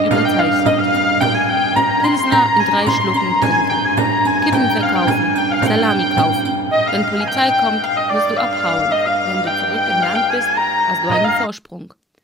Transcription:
Already playing: G2 D#5
0.11 F5, riq, frame drum
0.25 G5
0.39 F5, frame drum
0.66 D#5, riq, frame drum
0.78 F5
0.94 riq, frame drum
1.20 G5, riq, frame drum
1.34 G#5
1.49 G5, frame drum
1.76 A#5, riq, frame drum
2.04 C6, riq
2.32 G2 A#5, riq, frame drum
2.60 G#5, frame drum
2.74 A#5
2.81 D6
2.86 C6, riq, frame drum
3.14 A#5, riq, frame drum
3.42 G#5, riq, frame drum
3.70 G5, frame drum
3.84 G#5
3.97 A#5, riq, frame drum
4.25 G#5, riq, frame drum
4.52 G5, riq, frame drum
4.80 F5, frame drum
4.93 G5
5.07 G#5, riq, frame drum
5.35 G5, riq, frame drum
5.50 F5
5.62 G5, riq, frame drum
5.66 G5
5.90 riq, frame drum
6.17 riq, frame drum
6.45 riq
6.72 G2 D#5
6.86 F5
7.20 G#5
7.27 G5
7.83 F5
7.96 D#5
8.09 D5
8.37 F5
8.92 D#5
9.06 F5
9.46 G5
9.74 G5
10.02 F5
10.15 G5
10.29 G#5
10.57 A#5
11.10 G2 D#5, frame drum
11.24 F5
11.37 frame drum

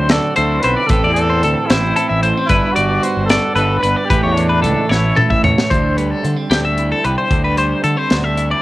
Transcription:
Already playing: D2 D3 F#3 C4 C5
0.09 F#4 A4 D5, snare, closed hi-hat
0.36 D2 E4 A4 C5, closed hi-hat
0.60 B1 C4 B4 C5, closed hi-hat
0.77 D5
0.87 A1 A2 A4 B4, kick, closed hi-hat
0.92 E3 C4 G4
1.03 E2 D5
1.13 E3 A4, closed hi-hat
1.30 C5
1.43 D2 C4 A4, closed hi-hat
1.67 A1 E4 C5, snare, closed hi-hat
1.71 C4
1.96 C4 A4, closed hi-hat
2.09 A1 E5
2.23 A3 C5, closed hi-hat
2.38 C4
2.46 G1 E4 B4, kick, closed hi-hat
2.50 G2 D4
2.72 F#4 D5, closed hi-hat
2.77 G1 G3
3.03 B3 C5, closed hi-hat
3.17 G1
3.26 A4, closed hi-hat
3.30 F#4 D5, snare
3.54 G1 D4 A4 B4, closed hi-hat
3.79 G1 B4
3.84 B3, closed hi-hat
3.96 D5
4.05 G4
4.10 A1 A2 A3 B4, kick, closed hi-hat
4.23 E2 C#5
4.34 D4, closed hi-hat
4.38 E3
4.49 B4
4.62 C#2 A3 A4, closed hi-hat
4.89 A1 E4 C#5, snare
4.93 A3
5.16 A3 A4, mid tom
5.30 A1 E5, kick
5.44 A3 C#5, floor tom
5.58 snare
5.70 D2 D3 C5, kick, closed hi-hat
5.97 G3 B4, closed hi-hat
6.11 A4
6.24 D3 A3, closed hi-hat
6.37 C4
6.50 D2 G4 A4, snare, closed hi-hat
6.65 E5
6.78 E4, closed hi-hat
6.92 A4
7.04 C2 G4 B4, closed hi-hat
7.18 C5
7.30 D2 D3, kick, closed hi-hat
7.44 B4
7.57 G3 C5, closed hi-hat
7.84 D3 A3 A4, closed hi-hat
7.97 C4 C5
8.10 D2 F#4, snare, closed hi-hat
8.24 A4 E5
8.37 E4, closed hi-hat
8.51 D5

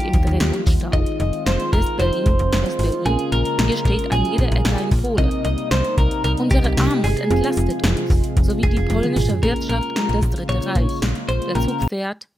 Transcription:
Already playing: D#3 G3 A#3 D#4 F4 G4
0.00 closed hi-hat
0.13 D#2, kick, closed hi-hat
0.27 D#2, closed hi-hat
0.40 D#2, snare, closed hi-hat
0.53 closed hi-hat
0.67 D#2, kick, open hi-hat
0.80 closed hi-hat
0.93 F1 G#3 C4 D#4 F4 G#4 D#5, kick, closed hi-hat
1.06 closed hi-hat
1.20 F1 D#5, closed hi-hat
1.33 closed hi-hat
1.46 F1 C5, snare, closed hi-hat
1.60 closed hi-hat
1.73 F1 A#4, kick, closed hi-hat
1.86 closed hi-hat
1.99 F1 C5, closed hi-hat
2.13 closed hi-hat
2.26 F1, kick, closed hi-hat
2.39 F1, closed hi-hat
2.52 F1, snare, closed hi-hat
2.66 closed hi-hat
2.79 G#1, open hi-hat
2.92 closed hi-hat
3.06 A#1 C#3 A#3 C#4 G#4 A#4, closed hi-hat
3.19 closed hi-hat
3.32 A#1 A#4, closed hi-hat
3.45 closed hi-hat
3.59 A#1, snare, closed hi-hat
3.72 closed hi-hat
3.85 A#1 A#4, kick, closed hi-hat
3.99 closed hi-hat
4.12 A#1 G#4, closed hi-hat
4.25 closed hi-hat
4.38 A#1, kick, closed hi-hat
4.52 A#1, closed hi-hat
4.65 A#1, snare, closed hi-hat
4.78 closed hi-hat
4.91 A#1, kick, open hi-hat
5.05 closed hi-hat
5.18 C2 C3 G3 C4 D#4 A#4 D#5, kick, closed hi-hat
5.31 closed hi-hat
5.45 C2 D#5, closed hi-hat
5.58 closed hi-hat
5.71 C2 C5, snare, closed hi-hat
5.84 closed hi-hat
5.98 C2 A#4, kick, closed hi-hat
6.11 closed hi-hat
6.24 C2 A#4, closed hi-hat
6.37 closed hi-hat
6.51 C2 G4, kick, closed hi-hat
6.64 C2, closed hi-hat
6.77 C2, snare, closed hi-hat
6.91 closed hi-hat
7.04 G1 G#4, open hi-hat
7.17 closed hi-hat
7.30 F1 F3 G#3 C4 F4 G#4, closed hi-hat
7.44 closed hi-hat
7.57 F1, closed hi-hat
7.70 closed hi-hat
7.84 F1, snare, closed hi-hat
7.97 closed hi-hat
8.10 F1, kick, open hi-hat
8.24 closed hi-hat
8.37 F1, kick, closed hi-hat
8.50 closed hi-hat
8.63 F1 G#4, kick, closed hi-hat
8.77 F1, closed hi-hat
8.90 F1, closed hi-hat, high tom
9.03 closed hi-hat, mid tom
9.16 G#1, mid tom, open hi-hat
9.29 closed hi-hat, floor tom
9.43 A#1 C#3 G#3 A#3 C#4 F4 G#4 A#4, kick, closed hi-hat
9.56 closed hi-hat
9.69 A#1 A#4, closed hi-hat
9.83 closed hi-hat
9.96 snare, closed hi-hat
10.09 A#1, closed hi-hat
10.22 A#1, kick, closed hi-hat
10.36 closed hi-hat
10.49 A#1 C#5, closed hi-hat
10.62 closed hi-hat
10.75 A#2, kick, closed hi-hat
10.89 closed hi-hat
11.02 A#1, snare, closed hi-hat
11.15 closed hi-hat
11.29 A#1 C5, closed hi-hat
11.42 closed hi-hat
11.55 A#1 A#3 C#4 A#4 G5, closed hi-hat
11.68 closed hi-hat
11.82 A#1, closed hi-hat

